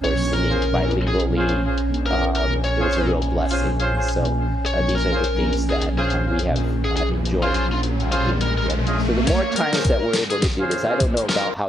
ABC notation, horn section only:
X:1
M:4/4
L:1/16
Q:"Swing 16ths" 1/4=104
K:Bbm
V:1 name="Horn section"
z3 [DFAc] z4 z [DFAc]2 [DFAc] z4 | z3 [DFAc]2 z3 [DFAc] z [DFAc] [DFAc] z4 | z3 [DFAc] z4 z [DFAc]2 [DFAc] z4 | z3 [DFAc]2 z3 [DFAc] z4 [DFAe] z2 |
z3 [DFAc] z4 z [DFAc]2 [DFAc] z4 |]